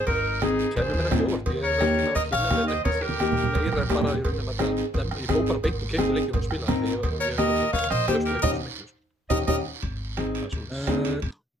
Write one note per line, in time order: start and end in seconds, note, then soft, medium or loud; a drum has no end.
0.06 0.62 G#1 medium
0.06 0.39 D#4 medium
0.06 0.39 A#4 medium
0.06 bombo low medium
0.06 cowbell loud
0.06 high conga soft
0.06 long guiro medium
0.41 0.66 C4 medium
0.41 0.77 D#4 medium
0.41 0.66 D#4 medium
0.41 0.78 G#4 medium
0.41 0.66 G#4 medium
0.41 bombo rim medium
0.41 cowbell medium
0.41 high conga medium
0.41 short guiro medium
0.59 short guiro medium
0.76 0.90 G#1 medium
0.76 1.28 G#4 medium
0.76 1.29 C5 medium
0.76 bombo low medium
0.76 cowbell medium
0.76 high conga soft
0.76 low conga medium
0.76 long guiro medium
0.94 1.08 D#2 medium
1.10 1.39 G#1 medium
1.10 1.35 C4 medium
1.10 1.35 D#4 medium
1.10 1.36 F4 medium
1.10 bombo low medium
1.10 bombo rim medium
1.10 cowbell medium
1.10 high conga medium
1.10 low conga medium
1.10 low timbale medium
1.10 short guiro medium
1.29 short guiro medium
1.46 2.02 D#2 loud
1.46 bombo low medium
1.46 cowbell loud
1.46 high conga soft
1.46 long guiro medium
1.63 2.12 A#4 medium
1.63 2.12 C#5 loud
1.80 2.05 A#3 medium
1.80 2.05 D#4 medium
1.80 2.05 G4 medium
1.80 bombo rim medium
1.80 cowbell medium
1.80 high conga medium
1.80 short guiro medium
1.99 short guiro medium
2.15 2.30 D#2 medium
2.15 2.23 A#4 medium
2.15 2.23 D#5 loud
2.15 bombo low medium
2.15 cowbell medium
2.15 high conga soft
2.15 long guiro medium
2.32 2.47 A#1 medium
2.32 2.65 C#5 medium
2.32 2.65 F5 loud
2.32 bombo rim medium
2.50 2.78 D#2 medium
2.50 2.75 A#3 medium
2.50 2.75 D#4 medium
2.50 2.75 G4 medium
2.50 bombo low medium
2.50 bombo rim medium
2.50 cowbell medium
2.50 high conga medium
2.50 short guiro medium
2.67 2.84 C5 medium
2.67 2.84 D#5 loud
2.67 short guiro medium
2.84 3.41 D#2 medium
2.84 3.03 A#4 medium
2.84 3.03 C#5 medium
2.84 bombo low medium
2.84 cowbell loud
2.84 high conga medium
2.84 long guiro medium
3.02 4.07 G4 medium
3.02 4.07 A#4 medium
3.09 high conga medium
3.20 3.44 A#3 medium
3.20 3.45 D#4 medium
3.20 3.45 G4 medium
3.20 bombo rim medium
3.20 cowbell medium
3.20 high conga medium
3.20 short guiro medium
3.32 low conga loud
3.37 short guiro medium
3.44 low conga loud
3.55 3.69 D#2 medium
3.55 bombo low medium
3.55 cowbell medium
3.55 low conga medium
3.55 long guiro medium
3.66 low conga medium
3.72 3.86 A#1 medium
3.72 bombo rim medium
3.78 low conga loud
3.89 4.18 D#2 medium
3.89 4.14 A#3 medium
3.89 4.14 D#4 medium
3.89 4.14 G4 medium
3.89 bombo low medium
3.89 bombo rim medium
3.89 cowbell medium
3.89 low timbale medium
3.89 short guiro medium
4.01 low conga loud
4.07 short guiro medium
4.13 low conga medium
4.24 4.80 G#1 medium
4.24 bombo low medium
4.24 cowbell loud
4.24 high conga soft
4.24 long guiro medium
4.58 4.83 C4 medium
4.58 4.83 D#4 medium
4.58 4.84 G#4 medium
4.58 bombo rim medium
4.58 cowbell medium
4.58 high conga medium
4.58 short guiro medium
4.77 short guiro medium
4.94 5.08 G#1 medium
4.94 bombo low medium
4.94 cowbell medium
4.94 high conga soft
4.94 long guiro medium
5.11 5.25 D#2 medium
5.11 bombo rim medium
5.28 5.57 G#1 medium
5.28 5.53 C4 medium
5.28 5.53 D#4 medium
5.28 5.53 G#4 medium
5.28 bombo low medium
5.28 bombo rim medium
5.28 cowbell medium
5.28 high conga medium
5.28 short guiro medium
5.46 short guiro medium
5.64 6.20 G#1 loud
5.64 bombo low medium
5.64 cowbell loud
5.64 high conga soft
5.64 long guiro medium
5.97 6.22 C4 medium
5.97 6.23 D#4 medium
5.97 6.23 G#4 medium
5.97 bombo rim medium
5.97 cowbell medium
5.97 high conga medium
5.97 short guiro medium
6.16 short guiro medium
6.33 6.47 G#1 medium
6.33 bombo low medium
6.33 cowbell medium
6.33 high conga soft
6.33 low conga medium
6.33 long guiro medium
6.51 6.65 D#2 medium
6.51 bombo rim medium
6.67 6.97 G#1 medium
6.67 6.92 C4 medium
6.67 6.92 D#4 medium
6.67 6.93 A#4 loud
6.67 bombo rim medium
6.67 cowbell medium
6.67 high conga medium
6.67 low conga medium
6.67 short guiro medium
6.86 short guiro medium
7.03 7.59 D#2 medium
7.03 bombo low medium
7.03 cowbell loud
7.03 high conga soft
7.03 long guiro medium
7.20 7.28 A#4 medium
7.20 7.28 C#5 medium
7.38 7.62 A#3 medium
7.38 7.63 D#4 medium
7.38 7.63 G4 medium
7.38 7.71 A#4 medium
7.38 7.71 D#5 medium
7.38 bombo rim medium
7.38 cowbell medium
7.38 high conga medium
7.38 short guiro medium
7.55 short guiro medium
7.73 7.87 D#2 loud
7.73 7.89 C#5 medium
7.73 7.89 F5 loud
7.73 bombo low medium
7.73 cowbell medium
7.73 high conga soft
7.73 long guiro medium
7.90 8.05 A#1 medium
7.90 8.07 C5 medium
7.90 8.07 D#5 loud
7.90 bombo rim medium
8.08 8.36 D#2 medium
8.08 8.32 A#3 medium
8.08 8.32 D#4 medium
8.08 8.16 G4 medium
8.08 8.33 G4 medium
8.08 8.16 C5 medium
8.08 bombo rim medium
8.08 cowbell medium
8.08 high conga medium
8.08 short guiro medium
8.25 8.41 G4 medium
8.25 8.42 A#4 medium
8.25 short guiro medium
8.42 8.56 D#2 medium
8.42 8.54 C#4 medium
8.42 8.54 D#4 medium
8.42 8.54 G4 loud
8.42 8.51 A#4 loud
8.42 8.51 D#5 loud
8.42 bombo low loud
8.42 low conga medium
8.42 high timbale loud
8.42 long guiro loud
9.30 9.43 D#2 loud
9.30 9.41 C#4 medium
9.30 9.41 D#4 medium
9.30 9.41 G4 medium
9.30 9.38 A#4 loud
9.30 9.38 D#5 loud
9.30 bombo low loud
9.30 low conga medium
9.30 high timbale loud
9.30 long guiro loud
9.47 9.61 D#2 medium
9.47 9.59 C#4 loud
9.47 9.59 D#4 medium
9.47 9.59 G4 medium
9.47 9.56 A#4 medium
9.47 9.56 D#5 medium
9.47 bombo low loud
9.47 low conga loud
9.47 high timbale loud
9.47 long guiro medium
9.82 10.38 G#1 medium
9.82 bombo low medium
9.82 high conga soft
9.82 high timbale medium
9.82 long guiro medium
10.17 10.42 C4 medium
10.17 10.42 D#4 medium
10.17 10.42 G#4 medium
10.17 bombo rim medium
10.17 high conga medium
10.17 high timbale medium
10.17 short guiro medium
10.35 high timbale medium
10.35 short guiro medium
10.52 10.80 D#2 medium
10.52 bombo low medium
10.52 high conga soft
10.52 high timbale medium
10.52 long guiro medium
10.87 11.15 D#2 medium
10.87 11.12 C4 medium
10.87 11.12 D#4 medium
10.87 11.12 G#4 medium
10.87 bombo low medium
10.87 bombo rim medium
10.87 high conga medium
10.87 high timbale medium
10.87 low timbale medium
10.87 short guiro medium
11.05 high timbale medium
11.05 short guiro medium
11.22 11.31 G#1 medium
11.22 bombo low medium
11.22 high conga soft
11.22 high timbale medium
11.22 long guiro medium